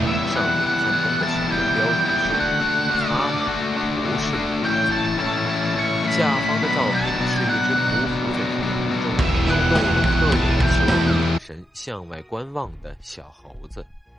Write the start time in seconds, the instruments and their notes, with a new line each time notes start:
0.04 overdriven electric guitar E3 G3 B3 E4, lead electric guitar E5
0.32 overdriven electric guitar E3 G3 B3 E4, lead electric guitar F#5
0.62 overdriven electric guitar E3 G3 B3 E4
0.67 lead electric guitar F#5
0.92 overdriven electric guitar E3 G3 B3 E4
1.21 overdriven electric guitar E3 G3 B3 E4, lead electric guitar A5
1.48 overdriven electric guitar E3 G3 B3 E4, lead electric guitar G5
1.77 overdriven electric guitar E3 G3 B3 E4
2.04 overdriven electric guitar E3 G3 B3 E4
2.10 lead electric guitar G5
2.33 overdriven electric guitar D3 A3 D4 F#4
2.40 lead electric guitar F#5
2.60 overdriven electric guitar D3 A3 D4 F#4
2.89 overdriven electric guitar D3 A3 D4 F#4
2.96 lead electric guitar D5
3.18 overdriven electric guitar D3 A3 D4 F#4
3.47 overdriven electric guitar D3 A3 D4 F#4
3.76 overdriven electric guitar D3 A3 D4 F#4
4.05 overdriven electric guitar D3 A3 D4 F#4
4.33 overdriven electric guitar D3 A3 D4 F#4
4.62 overdriven electric guitar A2 E3 A3 C#4 E4, lead electric guitar G5
4.89 overdriven electric guitar A2 E3 A3 C#4 E4, lead electric guitar A5
5.17 overdriven electric guitar A2 E3 A3 C#4 E4, lead electric guitar A5
5.46 overdriven electric guitar A2 E3 A3 C#4 E4
5.75 overdriven electric guitar A2 E3 A3 C#4 E4
5.79 lead electric guitar C#6
6.03 overdriven electric guitar A2 E3 A3 C#4 E4
6.08 lead electric guitar B5
6.34 overdriven electric guitar A2 E3 A3 C#4 E4
6.62 overdriven electric guitar B2 F#3 B3 D4 F#4, lead electric guitar B5
6.91 overdriven electric guitar B2 F#3 B3 D4 F#4, lead electric guitar A5
7.20 overdriven electric guitar B2 F#3 B3 D4 F#4
7.39 lead electric guitar G5
7.47 overdriven electric guitar B2 F#3 B3 D4 F#4, lead electric guitar F#5
7.77 overdriven electric guitar B2 F#3 B3 D4 F#4
8.05 overdriven electric guitar B2 F#3 B3 D4 F#4
8.33 overdriven electric guitar B2 F#3 B3 D4 F#4
8.61 overdriven electric guitar B2 F#3 B3 D4 F#4
8.90 overdriven electric guitar B2 F#3 B3 D4 F#4
9.19 picked electric bass E1, distorted electric guitar E2 B2 E3, overdriven electric guitar E3 B3 E4 G4, lead electric guitar E5, kick, crash
9.47 distorted electric guitar E2 B2 E3, overdriven electric guitar E3 B3 E4 G4, lead electric guitar F#5
9.75 distorted electric guitar E2 B2 E3, overdriven electric guitar E3 B3 E4 G4, lead electric guitar F#5, snare, crash
9.90 picked electric bass E1
10.03 picked electric bass E1, distorted electric guitar E2 B2 E3, overdriven electric guitar E3 B3 E4 G4, kick
10.32 picked electric bass E1, distorted electric guitar E2 B2 E3, overdriven electric guitar E3 B3 E4 G4, lead electric guitar A5, kick, crash
10.60 distorted electric guitar E2 B2 E3, overdriven electric guitar E3 B3 E4 G4, lead electric guitar G5, kick
10.88 distorted electric guitar E2 B2 E3, picked electric bass E2, overdriven electric guitar E3 B3 E4 G4, snare, crash
11.17 distorted electric guitar E2 B2 E3, overdriven electric guitar E3 B3 E4 G4